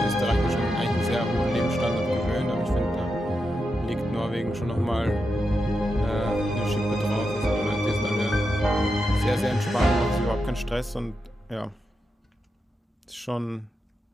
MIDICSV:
0, 0, Header, 1, 14, 480
1, 0, Start_track
1, 0, Tempo, 594059
1, 248, Time_signature, 4, 2, 24, 8
1, 10386, End_track
2, 0, Start_track
2, 0, Title_t, "Grand piano"
2, 0, Program_c, 0, 0
2, 0, Control_c, 0, 64, 127
2, 262, Control_c, 0, 64, 0
2, 407, Control_c, 0, 64, 127
2, 489, Note_on_c, 0, 94, 52
2, 493, Note_on_c, 0, 82, 46
2, 1896, Note_off_c, 0, 94, 0
2, 1899, Note_off_c, 0, 82, 0
2, 4095, Note_on_c, 0, 94, 43
2, 4104, Control_c, 0, 64, 0
2, 4253, Control_c, 0, 64, 127
2, 5499, Note_off_c, 0, 94, 0
2, 6725, Note_on_c, 0, 91, 87
2, 7894, Note_off_c, 0, 91, 0
2, 7945, Control_c, 0, 64, 0
2, 8087, Control_c, 0, 64, 127
2, 9865, Control_c, 0, 64, 0
2, 10386, End_track
3, 0, Start_track
3, 0, Title_t, "Violin section"
3, 0, Program_c, 1, 48
3, 0, Note_on_c, 1, 92, 118
3, 250, Note_on_c, 1, 80, 107
3, 251, Note_off_c, 1, 92, 0
3, 1209, Note_off_c, 1, 80, 0
3, 1210, Note_on_c, 1, 86, 102
3, 1689, Note_off_c, 1, 86, 0
3, 1689, Note_on_c, 1, 84, 73
3, 2049, Note_off_c, 1, 84, 0
3, 2054, Note_on_c, 1, 82, 51
3, 2159, Note_off_c, 1, 82, 0
3, 2169, Note_on_c, 1, 82, 61
3, 2639, Note_off_c, 1, 82, 0
3, 2652, Note_on_c, 1, 80, 48
3, 3850, Note_off_c, 1, 80, 0
3, 4086, Note_on_c, 1, 80, 73
3, 5015, Note_off_c, 1, 80, 0
3, 5050, Note_on_c, 1, 87, 96
3, 5990, Note_off_c, 1, 87, 0
3, 6013, Note_on_c, 1, 86, 114
3, 6964, Note_on_c, 1, 84, 127
3, 6971, Note_off_c, 1, 86, 0
3, 7437, Note_off_c, 1, 84, 0
3, 7448, Note_on_c, 1, 80, 105
3, 7928, Note_off_c, 1, 80, 0
3, 7929, Note_on_c, 1, 77, 100
3, 8197, Note_off_c, 1, 77, 0
3, 10386, End_track
4, 0, Start_track
4, 0, Title_t, "Violin section"
4, 0, Program_c, 2, 48
4, 0, Note_on_c, 2, 80, 101
4, 237, Note_off_c, 2, 80, 0
4, 243, Note_on_c, 2, 68, 90
4, 1205, Note_off_c, 2, 68, 0
4, 1206, Note_on_c, 2, 74, 82
4, 1685, Note_on_c, 2, 72, 60
4, 1687, Note_off_c, 2, 74, 0
4, 2047, Note_off_c, 2, 72, 0
4, 2049, Note_on_c, 2, 70, 45
4, 2159, Note_off_c, 2, 70, 0
4, 2169, Note_on_c, 2, 70, 53
4, 2639, Note_off_c, 2, 70, 0
4, 2653, Note_on_c, 2, 68, 40
4, 3851, Note_off_c, 2, 68, 0
4, 4091, Note_on_c, 2, 68, 53
4, 4091, Note_on_c, 2, 72, 49
4, 7736, Note_off_c, 2, 68, 0
4, 7736, Note_off_c, 2, 72, 0
4, 7930, Note_on_c, 2, 72, 79
4, 7931, Note_on_c, 2, 68, 80
4, 8197, Note_off_c, 2, 72, 0
4, 8198, Note_off_c, 2, 68, 0
4, 10386, End_track
5, 0, Start_track
5, 0, Title_t, "Analog synth pad"
5, 0, Program_c, 3, 89
5, 0, Note_on_c, 3, 56, 74
5, 0, Note_on_c, 3, 60, 72
5, 0, Note_on_c, 3, 68, 77
5, 0, Note_on_c, 3, 72, 74
5, 216, Note_off_c, 3, 56, 0
5, 217, Note_off_c, 3, 60, 0
5, 217, Note_off_c, 3, 68, 0
5, 217, Note_off_c, 3, 72, 0
5, 251, Note_on_c, 3, 56, 69
5, 252, Note_on_c, 3, 60, 73
5, 252, Note_on_c, 3, 68, 70
5, 254, Note_on_c, 3, 72, 75
5, 4058, Note_off_c, 3, 56, 0
5, 4058, Note_off_c, 3, 60, 0
5, 4058, Note_off_c, 3, 68, 0
5, 4059, Note_off_c, 3, 72, 0
5, 4086, Note_on_c, 3, 68, 62
5, 4087, Note_on_c, 3, 56, 63
5, 4088, Note_on_c, 3, 72, 62
5, 4089, Note_on_c, 3, 63, 63
5, 7895, Note_off_c, 3, 56, 0
5, 7895, Note_off_c, 3, 68, 0
5, 7896, Note_off_c, 3, 63, 0
5, 7896, Note_off_c, 3, 72, 0
5, 7925, Note_on_c, 3, 65, 90
5, 7925, Note_on_c, 3, 72, 89
5, 7926, Note_on_c, 3, 56, 87
5, 7928, Note_on_c, 3, 68, 88
5, 8194, Note_off_c, 3, 65, 0
5, 8195, Note_off_c, 3, 56, 0
5, 8195, Note_off_c, 3, 72, 0
5, 8196, Note_off_c, 3, 68, 0
5, 10386, End_track
6, 0, Start_track
6, 0, Title_t, "French horn section"
6, 0, Program_c, 4, 60
6, 0, Note_on_c, 4, 60, 73
6, 0, Note_on_c, 4, 72, 74
6, 215, Note_off_c, 4, 60, 0
6, 215, Note_off_c, 4, 72, 0
6, 250, Note_on_c, 4, 60, 87
6, 255, Note_on_c, 4, 72, 86
6, 2569, Note_off_c, 4, 60, 0
6, 2571, Note_off_c, 4, 72, 0
6, 2653, Note_on_c, 4, 65, 52
6, 2874, Note_off_c, 4, 65, 0
6, 2889, Note_on_c, 4, 63, 44
6, 3122, Note_on_c, 4, 62, 44
6, 3124, Note_off_c, 4, 63, 0
6, 3363, Note_on_c, 4, 60, 40
6, 3365, Note_off_c, 4, 62, 0
6, 3601, Note_on_c, 4, 63, 43
6, 3606, Note_off_c, 4, 60, 0
6, 3840, Note_off_c, 4, 63, 0
6, 3850, Note_on_c, 4, 65, 36
6, 4085, Note_on_c, 4, 60, 54
6, 4085, Note_on_c, 4, 72, 55
6, 4089, Note_off_c, 4, 65, 0
6, 4253, Note_off_c, 4, 60, 0
6, 4254, Note_off_c, 4, 72, 0
6, 5048, Note_on_c, 4, 60, 56
6, 5050, Note_on_c, 4, 72, 61
6, 5215, Note_off_c, 4, 60, 0
6, 5217, Note_off_c, 4, 72, 0
6, 6009, Note_on_c, 4, 60, 70
6, 6009, Note_on_c, 4, 72, 71
6, 6176, Note_off_c, 4, 60, 0
6, 6176, Note_off_c, 4, 72, 0
6, 6967, Note_on_c, 4, 72, 84
6, 6968, Note_on_c, 4, 60, 82
6, 7135, Note_off_c, 4, 60, 0
6, 7135, Note_off_c, 4, 72, 0
6, 7925, Note_on_c, 4, 60, 79
6, 7927, Note_on_c, 4, 72, 80
6, 8130, Note_off_c, 4, 60, 0
6, 8131, Note_off_c, 4, 72, 0
6, 10386, End_track
7, 0, Start_track
7, 0, Title_t, "Viola section"
7, 0, Program_c, 5, 48
7, 0, Note_on_c, 5, 63, 67
7, 0, Note_on_c, 5, 68, 63
7, 118, Note_on_c, 5, 60, 61
7, 118, Note_on_c, 5, 72, 61
7, 122, Note_off_c, 5, 63, 0
7, 123, Note_off_c, 5, 68, 0
7, 238, Note_on_c, 5, 56, 71
7, 239, Note_on_c, 5, 68, 69
7, 243, Note_off_c, 5, 60, 0
7, 243, Note_off_c, 5, 72, 0
7, 354, Note_off_c, 5, 56, 0
7, 355, Note_off_c, 5, 68, 0
7, 356, Note_on_c, 5, 60, 59
7, 356, Note_on_c, 5, 65, 60
7, 473, Note_on_c, 5, 68, 61
7, 475, Note_on_c, 5, 56, 58
7, 482, Note_off_c, 5, 60, 0
7, 482, Note_off_c, 5, 65, 0
7, 598, Note_on_c, 5, 65, 56
7, 600, Note_on_c, 5, 60, 56
7, 601, Note_off_c, 5, 68, 0
7, 602, Note_off_c, 5, 56, 0
7, 723, Note_off_c, 5, 65, 0
7, 723, Note_on_c, 5, 56, 61
7, 724, Note_off_c, 5, 60, 0
7, 724, Note_on_c, 5, 68, 61
7, 837, Note_off_c, 5, 56, 0
7, 838, Note_off_c, 5, 68, 0
7, 845, Note_on_c, 5, 60, 56
7, 846, Note_on_c, 5, 65, 55
7, 966, Note_on_c, 5, 56, 53
7, 966, Note_on_c, 5, 68, 54
7, 967, Note_off_c, 5, 60, 0
7, 967, Note_off_c, 5, 65, 0
7, 1082, Note_on_c, 5, 65, 50
7, 1084, Note_on_c, 5, 60, 49
7, 1087, Note_off_c, 5, 56, 0
7, 1087, Note_off_c, 5, 68, 0
7, 1205, Note_off_c, 5, 65, 0
7, 1206, Note_off_c, 5, 60, 0
7, 1207, Note_on_c, 5, 56, 52
7, 1207, Note_on_c, 5, 68, 56
7, 1319, Note_off_c, 5, 56, 0
7, 1319, Note_off_c, 5, 68, 0
7, 1326, Note_on_c, 5, 60, 48
7, 1330, Note_on_c, 5, 65, 49
7, 1444, Note_on_c, 5, 56, 49
7, 1446, Note_on_c, 5, 68, 47
7, 1447, Note_off_c, 5, 60, 0
7, 1449, Note_off_c, 5, 65, 0
7, 1566, Note_off_c, 5, 56, 0
7, 1567, Note_off_c, 5, 68, 0
7, 1568, Note_on_c, 5, 60, 45
7, 1569, Note_on_c, 5, 65, 43
7, 1683, Note_on_c, 5, 56, 48
7, 1683, Note_on_c, 5, 68, 48
7, 1688, Note_off_c, 5, 60, 0
7, 1689, Note_off_c, 5, 65, 0
7, 1797, Note_off_c, 5, 56, 0
7, 1797, Note_off_c, 5, 68, 0
7, 1799, Note_on_c, 5, 65, 42
7, 1800, Note_on_c, 5, 60, 42
7, 1922, Note_on_c, 5, 56, 41
7, 1923, Note_on_c, 5, 68, 40
7, 1924, Note_off_c, 5, 60, 0
7, 1924, Note_off_c, 5, 65, 0
7, 2040, Note_on_c, 5, 65, 36
7, 2041, Note_on_c, 5, 60, 37
7, 2045, Note_off_c, 5, 56, 0
7, 2045, Note_off_c, 5, 68, 0
7, 2162, Note_on_c, 5, 68, 43
7, 2163, Note_on_c, 5, 56, 39
7, 2164, Note_off_c, 5, 65, 0
7, 2165, Note_off_c, 5, 60, 0
7, 2277, Note_off_c, 5, 56, 0
7, 2277, Note_off_c, 5, 68, 0
7, 2279, Note_on_c, 5, 60, 34
7, 2283, Note_on_c, 5, 65, 36
7, 2400, Note_on_c, 5, 56, 33
7, 2401, Note_on_c, 5, 68, 33
7, 2404, Note_off_c, 5, 60, 0
7, 2406, Note_off_c, 5, 65, 0
7, 2514, Note_on_c, 5, 60, 34
7, 2514, Note_on_c, 5, 65, 33
7, 2524, Note_off_c, 5, 56, 0
7, 2525, Note_off_c, 5, 68, 0
7, 2640, Note_on_c, 5, 56, 36
7, 2641, Note_off_c, 5, 60, 0
7, 2641, Note_off_c, 5, 65, 0
7, 2644, Note_on_c, 5, 68, 35
7, 2756, Note_off_c, 5, 56, 0
7, 2757, Note_off_c, 5, 68, 0
7, 2764, Note_on_c, 5, 60, 33
7, 2764, Note_on_c, 5, 65, 31
7, 2883, Note_on_c, 5, 56, 32
7, 2883, Note_on_c, 5, 68, 34
7, 2886, Note_off_c, 5, 60, 0
7, 2886, Note_off_c, 5, 65, 0
7, 3005, Note_off_c, 5, 56, 0
7, 3006, Note_off_c, 5, 68, 0
7, 3010, Note_on_c, 5, 60, 29
7, 3012, Note_on_c, 5, 65, 29
7, 3129, Note_off_c, 5, 60, 0
7, 3130, Note_off_c, 5, 65, 0
7, 3133, Note_on_c, 5, 56, 34
7, 3133, Note_on_c, 5, 68, 34
7, 3242, Note_off_c, 5, 56, 0
7, 3242, Note_off_c, 5, 68, 0
7, 3248, Note_on_c, 5, 60, 31
7, 3249, Note_on_c, 5, 65, 30
7, 3366, Note_on_c, 5, 56, 29
7, 3366, Note_on_c, 5, 68, 32
7, 3368, Note_off_c, 5, 60, 0
7, 3368, Note_off_c, 5, 65, 0
7, 3486, Note_on_c, 5, 60, 29
7, 3486, Note_on_c, 5, 65, 28
7, 3487, Note_off_c, 5, 56, 0
7, 3487, Note_off_c, 5, 68, 0
7, 3607, Note_off_c, 5, 60, 0
7, 3607, Note_off_c, 5, 65, 0
7, 3607, Note_on_c, 5, 56, 32
7, 3607, Note_on_c, 5, 68, 34
7, 3719, Note_off_c, 5, 56, 0
7, 3719, Note_off_c, 5, 68, 0
7, 3719, Note_on_c, 5, 65, 30
7, 3720, Note_on_c, 5, 60, 29
7, 3840, Note_on_c, 5, 68, 31
7, 3841, Note_on_c, 5, 56, 31
7, 3844, Note_off_c, 5, 60, 0
7, 3844, Note_off_c, 5, 65, 0
7, 3964, Note_off_c, 5, 68, 0
7, 3965, Note_off_c, 5, 56, 0
7, 3967, Note_on_c, 5, 65, 32
7, 3968, Note_on_c, 5, 60, 33
7, 4083, Note_on_c, 5, 63, 54
7, 4085, Note_on_c, 5, 56, 55
7, 4088, Note_off_c, 5, 60, 0
7, 4088, Note_off_c, 5, 65, 0
7, 7732, Note_off_c, 5, 63, 0
7, 7733, Note_off_c, 5, 56, 0
7, 7924, Note_on_c, 5, 56, 83
7, 7924, Note_on_c, 5, 65, 84
7, 8194, Note_off_c, 5, 56, 0
7, 8194, Note_off_c, 5, 65, 0
7, 10386, End_track
8, 0, Start_track
8, 0, Title_t, "Trombone section"
8, 0, Program_c, 6, 61
8, 0, Note_on_c, 6, 51, 78
8, 0, Note_on_c, 6, 56, 73
8, 215, Note_off_c, 6, 56, 0
8, 216, Note_off_c, 6, 51, 0
8, 249, Note_on_c, 6, 56, 82
8, 251, Note_on_c, 6, 53, 86
8, 3816, Note_off_c, 6, 56, 0
8, 3817, Note_off_c, 6, 53, 0
8, 4085, Note_on_c, 6, 51, 51
8, 4086, Note_on_c, 6, 56, 52
8, 4253, Note_off_c, 6, 51, 0
8, 4254, Note_off_c, 6, 56, 0
8, 5042, Note_on_c, 6, 51, 54
8, 5042, Note_on_c, 6, 56, 60
8, 5211, Note_off_c, 6, 56, 0
8, 5212, Note_off_c, 6, 51, 0
8, 6003, Note_on_c, 6, 56, 66
8, 6007, Note_on_c, 6, 51, 66
8, 6172, Note_off_c, 6, 56, 0
8, 6175, Note_off_c, 6, 51, 0
8, 6963, Note_on_c, 6, 51, 83
8, 6965, Note_on_c, 6, 56, 87
8, 7132, Note_off_c, 6, 51, 0
8, 7134, Note_off_c, 6, 56, 0
8, 7923, Note_on_c, 6, 53, 84
8, 7925, Note_on_c, 6, 56, 84
8, 8129, Note_off_c, 6, 53, 0
8, 8130, Note_off_c, 6, 56, 0
8, 10386, End_track
9, 0, Start_track
9, 0, Title_t, "Analog synth bass"
9, 0, Program_c, 7, 38
9, 6, Note_on_c, 7, 56, 65
9, 79, Note_off_c, 7, 56, 0
9, 128, Note_on_c, 7, 56, 68
9, 200, Note_off_c, 7, 56, 0
9, 249, Note_on_c, 7, 41, 93
9, 321, Note_off_c, 7, 41, 0
9, 368, Note_on_c, 7, 41, 68
9, 440, Note_off_c, 7, 41, 0
9, 485, Note_on_c, 7, 41, 65
9, 558, Note_off_c, 7, 41, 0
9, 602, Note_on_c, 7, 53, 67
9, 676, Note_off_c, 7, 53, 0
9, 723, Note_on_c, 7, 41, 92
9, 796, Note_off_c, 7, 41, 0
9, 842, Note_on_c, 7, 41, 61
9, 916, Note_off_c, 7, 41, 0
9, 962, Note_on_c, 7, 53, 61
9, 1036, Note_off_c, 7, 53, 0
9, 1081, Note_on_c, 7, 41, 88
9, 1155, Note_off_c, 7, 41, 0
9, 1202, Note_on_c, 7, 41, 61
9, 1276, Note_off_c, 7, 41, 0
9, 1321, Note_on_c, 7, 41, 63
9, 1395, Note_off_c, 7, 41, 0
9, 1441, Note_on_c, 7, 41, 85
9, 1515, Note_off_c, 7, 41, 0
9, 1560, Note_on_c, 7, 53, 61
9, 1634, Note_off_c, 7, 53, 0
9, 1682, Note_on_c, 7, 41, 60
9, 1756, Note_off_c, 7, 41, 0
9, 1801, Note_on_c, 7, 41, 75
9, 1875, Note_off_c, 7, 41, 0
9, 1921, Note_on_c, 7, 53, 57
9, 1995, Note_off_c, 7, 53, 0
9, 2045, Note_on_c, 7, 53, 59
9, 2118, Note_off_c, 7, 53, 0
9, 2170, Note_on_c, 7, 41, 77
9, 2242, Note_off_c, 7, 41, 0
9, 2290, Note_on_c, 7, 41, 53
9, 2362, Note_off_c, 7, 41, 0
9, 2407, Note_on_c, 7, 41, 52
9, 2479, Note_off_c, 7, 41, 0
9, 2528, Note_on_c, 7, 53, 54
9, 2600, Note_off_c, 7, 53, 0
9, 2649, Note_on_c, 7, 41, 75
9, 2721, Note_off_c, 7, 41, 0
9, 2773, Note_on_c, 7, 41, 53
9, 2844, Note_off_c, 7, 41, 0
9, 2892, Note_on_c, 7, 53, 49
9, 2963, Note_off_c, 7, 53, 0
9, 3010, Note_on_c, 7, 41, 79
9, 3081, Note_off_c, 7, 41, 0
9, 3134, Note_on_c, 7, 41, 52
9, 3204, Note_off_c, 7, 41, 0
9, 3247, Note_on_c, 7, 41, 54
9, 3320, Note_off_c, 7, 41, 0
9, 3370, Note_on_c, 7, 41, 72
9, 3442, Note_off_c, 7, 41, 0
9, 3489, Note_on_c, 7, 53, 51
9, 3561, Note_off_c, 7, 53, 0
9, 3610, Note_on_c, 7, 41, 56
9, 3682, Note_off_c, 7, 41, 0
9, 3728, Note_on_c, 7, 41, 70
9, 3800, Note_off_c, 7, 41, 0
9, 3850, Note_on_c, 7, 53, 51
9, 3921, Note_off_c, 7, 53, 0
9, 3968, Note_on_c, 7, 53, 52
9, 4040, Note_off_c, 7, 53, 0
9, 4089, Note_on_c, 7, 44, 82
9, 4161, Note_off_c, 7, 44, 0
9, 4209, Note_on_c, 7, 56, 60
9, 4281, Note_off_c, 7, 56, 0
9, 4328, Note_on_c, 7, 44, 58
9, 4400, Note_off_c, 7, 44, 0
9, 4447, Note_on_c, 7, 44, 84
9, 4519, Note_off_c, 7, 44, 0
9, 4572, Note_on_c, 7, 56, 60
9, 4643, Note_off_c, 7, 56, 0
9, 4693, Note_on_c, 7, 56, 59
9, 4763, Note_off_c, 7, 56, 0
9, 4812, Note_on_c, 7, 44, 81
9, 4883, Note_off_c, 7, 44, 0
9, 4929, Note_on_c, 7, 44, 61
9, 5001, Note_off_c, 7, 44, 0
9, 5048, Note_on_c, 7, 44, 86
9, 5120, Note_off_c, 7, 44, 0
9, 5168, Note_on_c, 7, 44, 63
9, 5240, Note_off_c, 7, 44, 0
9, 5288, Note_on_c, 7, 44, 59
9, 5360, Note_off_c, 7, 44, 0
9, 5408, Note_on_c, 7, 44, 85
9, 5480, Note_off_c, 7, 44, 0
9, 5525, Note_on_c, 7, 44, 66
9, 5598, Note_off_c, 7, 44, 0
9, 5648, Note_on_c, 7, 56, 62
9, 5720, Note_off_c, 7, 56, 0
9, 5769, Note_on_c, 7, 44, 83
9, 5841, Note_off_c, 7, 44, 0
9, 5887, Note_on_c, 7, 56, 66
9, 5960, Note_off_c, 7, 56, 0
9, 6007, Note_on_c, 7, 44, 100
9, 6080, Note_off_c, 7, 44, 0
9, 6129, Note_on_c, 7, 56, 67
9, 6201, Note_off_c, 7, 56, 0
9, 6246, Note_on_c, 7, 44, 65
9, 6319, Note_off_c, 7, 44, 0
9, 6364, Note_on_c, 7, 44, 95
9, 6437, Note_off_c, 7, 44, 0
9, 6485, Note_on_c, 7, 56, 71
9, 6558, Note_off_c, 7, 56, 0
9, 6612, Note_on_c, 7, 56, 69
9, 6683, Note_off_c, 7, 56, 0
9, 6726, Note_on_c, 7, 44, 93
9, 6799, Note_off_c, 7, 44, 0
9, 6843, Note_on_c, 7, 44, 78
9, 6916, Note_off_c, 7, 44, 0
9, 6965, Note_on_c, 7, 44, 99
9, 7038, Note_off_c, 7, 44, 0
9, 7087, Note_on_c, 7, 44, 72
9, 7159, Note_off_c, 7, 44, 0
9, 7209, Note_on_c, 7, 44, 75
9, 7281, Note_off_c, 7, 44, 0
9, 7331, Note_on_c, 7, 44, 101
9, 7402, Note_off_c, 7, 44, 0
9, 7449, Note_on_c, 7, 44, 76
9, 7521, Note_off_c, 7, 44, 0
9, 7567, Note_on_c, 7, 56, 78
9, 7640, Note_off_c, 7, 56, 0
9, 7689, Note_on_c, 7, 44, 101
9, 7761, Note_off_c, 7, 44, 0
9, 7807, Note_on_c, 7, 56, 67
9, 7880, Note_off_c, 7, 56, 0
9, 10386, End_track
10, 0, Start_track
10, 0, Title_t, "Cello section"
10, 0, Program_c, 8, 48
10, 0, Note_on_c, 8, 44, 81
10, 193, Note_off_c, 8, 44, 0
10, 246, Note_on_c, 8, 41, 84
10, 671, Note_off_c, 8, 41, 0
10, 729, Note_on_c, 8, 41, 71
10, 1152, Note_off_c, 8, 41, 0
10, 1207, Note_on_c, 8, 41, 69
10, 1631, Note_off_c, 8, 41, 0
10, 1689, Note_on_c, 8, 41, 57
10, 2112, Note_off_c, 8, 41, 0
10, 2171, Note_on_c, 8, 41, 51
10, 2593, Note_off_c, 8, 41, 0
10, 2648, Note_on_c, 8, 41, 42
10, 3072, Note_off_c, 8, 41, 0
10, 3131, Note_on_c, 8, 41, 42
10, 3553, Note_off_c, 8, 41, 0
10, 3607, Note_on_c, 8, 41, 39
10, 4031, Note_off_c, 8, 41, 0
10, 4087, Note_on_c, 8, 44, 58
10, 7734, Note_off_c, 8, 44, 0
10, 7924, Note_on_c, 8, 41, 90
10, 8194, Note_off_c, 8, 41, 0
10, 10386, End_track
11, 0, Start_track
11, 0, Title_t, "Double bass section"
11, 0, Program_c, 10, 48
11, 0, Note_on_c, 10, 32, 79
11, 189, Note_off_c, 10, 32, 0
11, 244, Note_on_c, 10, 29, 82
11, 670, Note_off_c, 10, 29, 0
11, 730, Note_on_c, 10, 29, 75
11, 1152, Note_off_c, 10, 29, 0
11, 1208, Note_on_c, 10, 29, 74
11, 1631, Note_off_c, 10, 29, 0
11, 1688, Note_on_c, 10, 29, 56
11, 2111, Note_off_c, 10, 29, 0
11, 2166, Note_on_c, 10, 29, 48
11, 2591, Note_off_c, 10, 29, 0
11, 2648, Note_on_c, 10, 29, 43
11, 3072, Note_off_c, 10, 29, 0
11, 3130, Note_on_c, 10, 29, 44
11, 3553, Note_off_c, 10, 29, 0
11, 3612, Note_on_c, 10, 29, 39
11, 4034, Note_off_c, 10, 29, 0
11, 4093, Note_on_c, 10, 32, 56
11, 7737, Note_off_c, 10, 32, 0
11, 7931, Note_on_c, 10, 29, 85
11, 8198, Note_off_c, 10, 29, 0
11, 10386, End_track
12, 0, Start_track
12, 0, Title_t, "Cymbal swell"
12, 0, Program_c, 11, 119
12, 6003, Note_on_c, 11, 60, 68
12, 7926, Note_off_c, 11, 60, 0
12, 10386, End_track
13, 0, Start_track
13, 0, Title_t, "Sub drop"
13, 0, Program_c, 12, 103
13, 4083, Note_on_c, 12, 60, 64
13, 6006, Note_off_c, 12, 60, 0
13, 7924, Note_on_c, 12, 60, 82
13, 9846, Note_off_c, 12, 60, 0
13, 10386, End_track
14, 0, Start_track
14, 0, Title_t, "Taiko and cinematic ensemble drums"
14, 12, Note_on_c, 9, 47, 64
14, 93, Note_off_c, 9, 47, 0
14, 253, Note_on_c, 9, 41, 101
14, 333, Note_off_c, 9, 41, 0
14, 1091, Note_on_c, 9, 41, 77
14, 1171, Note_off_c, 9, 41, 0
14, 1812, Note_on_c, 9, 41, 70
14, 1893, Note_off_c, 9, 41, 0
14, 1937, Note_on_c, 9, 47, 53
14, 2017, Note_off_c, 9, 47, 0
14, 2174, Note_on_c, 9, 41, 83
14, 2255, Note_off_c, 9, 41, 0
14, 3012, Note_on_c, 9, 41, 68
14, 3093, Note_off_c, 9, 41, 0
14, 3612, Note_on_c, 9, 45, 68
14, 3693, Note_off_c, 9, 45, 0
14, 3733, Note_on_c, 9, 47, 74
14, 3814, Note_off_c, 9, 47, 0
14, 3850, Note_on_c, 9, 45, 73
14, 3931, Note_off_c, 9, 45, 0
14, 3973, Note_on_c, 9, 43, 82
14, 4053, Note_off_c, 9, 43, 0
14, 4091, Note_on_c, 9, 41, 93
14, 4171, Note_off_c, 9, 41, 0
14, 4450, Note_on_c, 9, 41, 68
14, 4531, Note_off_c, 9, 41, 0
14, 4810, Note_on_c, 9, 41, 75
14, 4891, Note_off_c, 9, 41, 0
14, 5049, Note_on_c, 9, 41, 68
14, 5130, Note_off_c, 9, 41, 0
14, 5411, Note_on_c, 9, 41, 73
14, 5492, Note_off_c, 9, 41, 0
14, 6010, Note_on_c, 9, 41, 98
14, 6091, Note_off_c, 9, 41, 0
14, 6372, Note_on_c, 9, 41, 81
14, 6453, Note_off_c, 9, 41, 0
14, 6731, Note_on_c, 9, 41, 80
14, 6812, Note_off_c, 9, 41, 0
14, 6852, Note_on_c, 9, 43, 54
14, 6933, Note_off_c, 9, 43, 0
14, 6971, Note_on_c, 9, 41, 81
14, 7052, Note_off_c, 9, 41, 0
14, 7094, Note_on_c, 9, 43, 51
14, 7175, Note_off_c, 9, 43, 0
14, 7333, Note_on_c, 9, 41, 81
14, 7413, Note_off_c, 9, 41, 0
14, 7928, Note_on_c, 9, 41, 106
14, 8009, Note_off_c, 9, 41, 0
14, 10386, End_track
0, 0, End_of_file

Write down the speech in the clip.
Österreicher schon eigentlich einen sehr hohen Lebensstandard gewöhnt, aber ich finde, da legt Norwegen schon nochmal äh, eine Schippe drauf. Also die Leute die sind alle sehr, sehr entspannt und machen sich überhaupt keinen Stress und ja, ist schon,